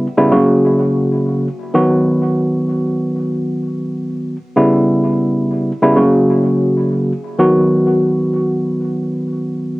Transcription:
0, 0, Header, 1, 2, 480
1, 0, Start_track
1, 0, Key_signature, 5, "major"
1, 0, Tempo, 705882
1, 1180, Time_signature, 4, 2, 24, 8
1, 6660, End_track
2, 0, Start_track
2, 0, Title_t, "Tine electric piano"
2, 0, Program_c, 0, 4
2, 118, Note_on_c, 0, 49, 95
2, 119, Note_on_c, 0, 55, 87
2, 121, Note_on_c, 0, 59, 85
2, 123, Note_on_c, 0, 64, 106
2, 205, Note_off_c, 0, 49, 0
2, 213, Note_on_c, 0, 49, 101
2, 215, Note_on_c, 0, 54, 85
2, 217, Note_on_c, 0, 58, 85
2, 218, Note_on_c, 0, 66, 99
2, 238, Note_off_c, 0, 55, 0
2, 239, Note_off_c, 0, 59, 0
2, 240, Note_off_c, 0, 64, 0
2, 998, Note_off_c, 0, 49, 0
2, 999, Note_off_c, 0, 54, 0
2, 1001, Note_off_c, 0, 58, 0
2, 1001, Note_off_c, 0, 66, 0
2, 1182, Note_on_c, 0, 51, 98
2, 1185, Note_on_c, 0, 54, 82
2, 1186, Note_on_c, 0, 59, 87
2, 1188, Note_on_c, 0, 66, 105
2, 2962, Note_off_c, 0, 51, 0
2, 2964, Note_off_c, 0, 54, 0
2, 2964, Note_off_c, 0, 59, 0
2, 2965, Note_off_c, 0, 66, 0
2, 3101, Note_on_c, 0, 49, 90
2, 3104, Note_on_c, 0, 55, 81
2, 3105, Note_on_c, 0, 59, 84
2, 3107, Note_on_c, 0, 64, 97
2, 3883, Note_off_c, 0, 49, 0
2, 3884, Note_off_c, 0, 55, 0
2, 3885, Note_off_c, 0, 59, 0
2, 3885, Note_off_c, 0, 64, 0
2, 3958, Note_on_c, 0, 49, 99
2, 3960, Note_on_c, 0, 55, 86
2, 3962, Note_on_c, 0, 59, 85
2, 3964, Note_on_c, 0, 64, 109
2, 4045, Note_off_c, 0, 49, 0
2, 4053, Note_on_c, 0, 49, 97
2, 4055, Note_on_c, 0, 54, 88
2, 4056, Note_on_c, 0, 58, 85
2, 4058, Note_on_c, 0, 66, 95
2, 4079, Note_off_c, 0, 55, 0
2, 4080, Note_off_c, 0, 59, 0
2, 4081, Note_off_c, 0, 64, 0
2, 4838, Note_off_c, 0, 49, 0
2, 4839, Note_off_c, 0, 54, 0
2, 4840, Note_off_c, 0, 58, 0
2, 4841, Note_off_c, 0, 66, 0
2, 5023, Note_on_c, 0, 51, 95
2, 5025, Note_on_c, 0, 54, 80
2, 5026, Note_on_c, 0, 59, 84
2, 5028, Note_on_c, 0, 66, 109
2, 6660, Note_off_c, 0, 51, 0
2, 6660, Note_off_c, 0, 54, 0
2, 6660, Note_off_c, 0, 59, 0
2, 6660, Note_off_c, 0, 66, 0
2, 6660, End_track
0, 0, End_of_file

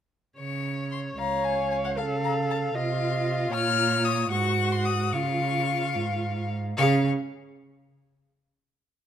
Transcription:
0, 0, Header, 1, 5, 480
1, 0, Start_track
1, 0, Key_signature, -5, "major"
1, 0, Tempo, 524476
1, 361, Time_signature, 6, 3, 24, 8
1, 4195, Tempo, 546448
1, 6115, Tempo, 532860
1, 8178, End_track
2, 0, Start_track
2, 0, Title_t, "Violin"
2, 0, Program_c, 0, 40
2, 365, Note_on_c, 0, 85, 48
2, 815, Note_off_c, 0, 85, 0
2, 837, Note_on_c, 0, 84, 53
2, 910, Note_off_c, 0, 84, 0
2, 1088, Note_on_c, 0, 82, 61
2, 1322, Note_on_c, 0, 80, 60
2, 1335, Note_off_c, 0, 82, 0
2, 1557, Note_off_c, 0, 80, 0
2, 1562, Note_on_c, 0, 80, 54
2, 1611, Note_off_c, 0, 80, 0
2, 1689, Note_on_c, 0, 78, 59
2, 1736, Note_off_c, 0, 78, 0
2, 1804, Note_on_c, 0, 77, 56
2, 1877, Note_off_c, 0, 77, 0
2, 2052, Note_on_c, 0, 82, 68
2, 2125, Note_off_c, 0, 82, 0
2, 2292, Note_on_c, 0, 81, 54
2, 2365, Note_off_c, 0, 81, 0
2, 2533, Note_on_c, 0, 77, 76
2, 3233, Note_on_c, 0, 89, 102
2, 3247, Note_off_c, 0, 77, 0
2, 3702, Note_on_c, 0, 87, 84
2, 3716, Note_off_c, 0, 89, 0
2, 3941, Note_off_c, 0, 87, 0
2, 3946, Note_on_c, 0, 85, 89
2, 4316, Note_on_c, 0, 84, 70
2, 4330, Note_off_c, 0, 85, 0
2, 4429, Note_on_c, 0, 87, 74
2, 4443, Note_off_c, 0, 84, 0
2, 4674, Note_on_c, 0, 85, 69
2, 4687, Note_off_c, 0, 87, 0
2, 5877, Note_off_c, 0, 85, 0
2, 6126, Note_on_c, 0, 85, 80
2, 6389, Note_off_c, 0, 85, 0
2, 8178, End_track
3, 0, Start_track
3, 0, Title_t, "Violin"
3, 0, Program_c, 1, 40
3, 351, Note_on_c, 1, 73, 38
3, 1077, Note_on_c, 1, 77, 42
3, 1091, Note_off_c, 1, 73, 0
3, 1792, Note_off_c, 1, 77, 0
3, 1797, Note_on_c, 1, 77, 53
3, 2511, Note_on_c, 1, 75, 53
3, 2524, Note_off_c, 1, 77, 0
3, 3215, Note_off_c, 1, 75, 0
3, 3221, Note_on_c, 1, 73, 64
3, 3932, Note_off_c, 1, 73, 0
3, 3944, Note_on_c, 1, 78, 53
3, 4674, Note_on_c, 1, 77, 56
3, 4687, Note_off_c, 1, 78, 0
3, 5935, Note_off_c, 1, 77, 0
3, 6115, Note_on_c, 1, 77, 83
3, 6383, Note_off_c, 1, 77, 0
3, 8178, End_track
4, 0, Start_track
4, 0, Title_t, "Viola"
4, 0, Program_c, 2, 41
4, 1080, Note_on_c, 2, 73, 48
4, 1809, Note_on_c, 2, 69, 58
4, 1823, Note_off_c, 2, 73, 0
4, 2512, Note_on_c, 2, 65, 63
4, 2526, Note_off_c, 2, 69, 0
4, 3947, Note_off_c, 2, 65, 0
4, 3955, Note_on_c, 2, 66, 66
4, 4687, Note_on_c, 2, 65, 51
4, 4700, Note_off_c, 2, 66, 0
4, 5763, Note_off_c, 2, 65, 0
4, 6127, Note_on_c, 2, 68, 67
4, 6390, Note_off_c, 2, 68, 0
4, 8178, End_track
5, 0, Start_track
5, 0, Title_t, "Cello"
5, 0, Program_c, 3, 42
5, 350, Note_on_c, 3, 49, 39
5, 1046, Note_off_c, 3, 49, 0
5, 1075, Note_on_c, 3, 37, 42
5, 1800, Note_on_c, 3, 49, 50
5, 1814, Note_off_c, 3, 37, 0
5, 2511, Note_off_c, 3, 49, 0
5, 2516, Note_on_c, 3, 48, 52
5, 3212, Note_off_c, 3, 48, 0
5, 3224, Note_on_c, 3, 46, 66
5, 3934, Note_off_c, 3, 46, 0
5, 3945, Note_on_c, 3, 44, 58
5, 4670, Note_on_c, 3, 49, 56
5, 4684, Note_off_c, 3, 44, 0
5, 5396, Note_on_c, 3, 44, 47
5, 5409, Note_off_c, 3, 49, 0
5, 6114, Note_off_c, 3, 44, 0
5, 6119, Note_on_c, 3, 49, 87
5, 6385, Note_off_c, 3, 49, 0
5, 8178, End_track
0, 0, End_of_file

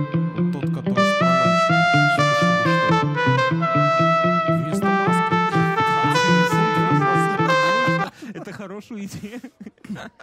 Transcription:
0, 0, Header, 1, 4, 480
1, 0, Start_track
1, 0, Tempo, 484262
1, 946, Time_signature, 4, 2, 24, 8
1, 7970, End_track
2, 0, Start_track
2, 0, Title_t, "Trumpet"
2, 0, Program_c, 0, 56
2, 963, Note_on_c, 0, 74, 94
2, 1204, Note_on_c, 0, 76, 94
2, 1219, Note_off_c, 0, 74, 0
2, 1686, Note_on_c, 0, 77, 97
2, 1701, Note_off_c, 0, 76, 0
2, 2154, Note_off_c, 0, 77, 0
2, 2168, Note_on_c, 0, 74, 95
2, 2638, Note_on_c, 0, 72, 85
2, 2652, Note_off_c, 0, 74, 0
2, 2869, Note_off_c, 0, 72, 0
2, 2888, Note_on_c, 0, 69, 86
2, 2990, Note_off_c, 0, 69, 0
2, 3135, Note_on_c, 0, 71, 81
2, 3342, Note_off_c, 0, 71, 0
2, 3350, Note_on_c, 0, 72, 82
2, 3456, Note_off_c, 0, 72, 0
2, 3600, Note_on_c, 0, 76, 95
2, 4510, Note_off_c, 0, 76, 0
2, 4798, Note_on_c, 0, 67, 88
2, 5026, Note_on_c, 0, 69, 80
2, 5041, Note_off_c, 0, 67, 0
2, 5255, Note_off_c, 0, 69, 0
2, 5261, Note_on_c, 0, 69, 86
2, 5467, Note_off_c, 0, 69, 0
2, 5473, Note_on_c, 0, 67, 79
2, 5709, Note_off_c, 0, 67, 0
2, 5719, Note_on_c, 0, 69, 90
2, 6076, Note_off_c, 0, 69, 0
2, 6095, Note_on_c, 0, 71, 99
2, 6428, Note_off_c, 0, 71, 0
2, 6442, Note_on_c, 0, 69, 92
2, 6899, Note_off_c, 0, 69, 0
2, 6937, Note_on_c, 0, 67, 85
2, 7287, Note_off_c, 0, 67, 0
2, 7314, Note_on_c, 0, 69, 80
2, 7416, Note_off_c, 0, 69, 0
2, 7421, Note_on_c, 0, 72, 99
2, 7870, Note_off_c, 0, 72, 0
2, 7918, Note_on_c, 0, 67, 80
2, 7970, Note_off_c, 0, 67, 0
2, 7970, End_track
3, 0, Start_track
3, 0, Title_t, "Clean electric guitar"
3, 0, Program_c, 1, 27
3, 137, Note_on_c, 1, 52, 73
3, 257, Note_off_c, 1, 52, 0
3, 378, Note_on_c, 1, 53, 63
3, 497, Note_off_c, 1, 53, 0
3, 623, Note_on_c, 1, 52, 65
3, 741, Note_off_c, 1, 52, 0
3, 857, Note_on_c, 1, 55, 67
3, 908, Note_off_c, 1, 55, 0
3, 961, Note_on_c, 1, 55, 80
3, 1081, Note_off_c, 1, 55, 0
3, 1195, Note_on_c, 1, 53, 74
3, 1317, Note_off_c, 1, 53, 0
3, 1437, Note_on_c, 1, 53, 73
3, 1558, Note_off_c, 1, 53, 0
3, 1679, Note_on_c, 1, 52, 76
3, 1800, Note_off_c, 1, 52, 0
3, 1920, Note_on_c, 1, 50, 84
3, 2040, Note_off_c, 1, 50, 0
3, 2157, Note_on_c, 1, 50, 70
3, 2278, Note_off_c, 1, 50, 0
3, 2395, Note_on_c, 1, 53, 80
3, 2516, Note_off_c, 1, 53, 0
3, 2628, Note_on_c, 1, 52, 70
3, 2751, Note_off_c, 1, 52, 0
3, 2866, Note_on_c, 1, 52, 83
3, 2933, Note_off_c, 1, 52, 0
3, 2998, Note_on_c, 1, 50, 66
3, 3121, Note_off_c, 1, 50, 0
3, 3235, Note_on_c, 1, 48, 69
3, 3359, Note_off_c, 1, 48, 0
3, 3479, Note_on_c, 1, 52, 65
3, 3602, Note_off_c, 1, 52, 0
3, 3717, Note_on_c, 1, 50, 67
3, 3840, Note_off_c, 1, 50, 0
3, 3958, Note_on_c, 1, 52, 72
3, 4081, Note_off_c, 1, 52, 0
3, 4203, Note_on_c, 1, 53, 66
3, 4325, Note_off_c, 1, 53, 0
3, 4442, Note_on_c, 1, 52, 68
3, 4564, Note_off_c, 1, 52, 0
3, 4682, Note_on_c, 1, 55, 69
3, 4736, Note_off_c, 1, 55, 0
3, 4780, Note_on_c, 1, 55, 87
3, 4905, Note_off_c, 1, 55, 0
3, 5024, Note_on_c, 1, 53, 72
3, 5148, Note_off_c, 1, 53, 0
3, 5270, Note_on_c, 1, 53, 68
3, 5392, Note_off_c, 1, 53, 0
3, 5500, Note_on_c, 1, 52, 79
3, 5625, Note_off_c, 1, 52, 0
3, 5989, Note_on_c, 1, 50, 72
3, 6112, Note_off_c, 1, 50, 0
3, 6227, Note_on_c, 1, 53, 76
3, 6351, Note_off_c, 1, 53, 0
3, 6466, Note_on_c, 1, 52, 74
3, 6590, Note_off_c, 1, 52, 0
3, 6711, Note_on_c, 1, 52, 80
3, 6777, Note_off_c, 1, 52, 0
3, 6844, Note_on_c, 1, 50, 69
3, 6967, Note_off_c, 1, 50, 0
3, 7084, Note_on_c, 1, 52, 65
3, 7207, Note_off_c, 1, 52, 0
3, 7325, Note_on_c, 1, 52, 69
3, 7448, Note_off_c, 1, 52, 0
3, 7801, Note_on_c, 1, 52, 62
3, 7925, Note_off_c, 1, 52, 0
3, 7970, End_track
4, 0, Start_track
4, 0, Title_t, "Muted clean electric guitar strokes"
4, 5748, Note_on_c, 9, 29, 90
4, 5847, Note_off_c, 9, 29, 0
4, 7970, End_track
0, 0, End_of_file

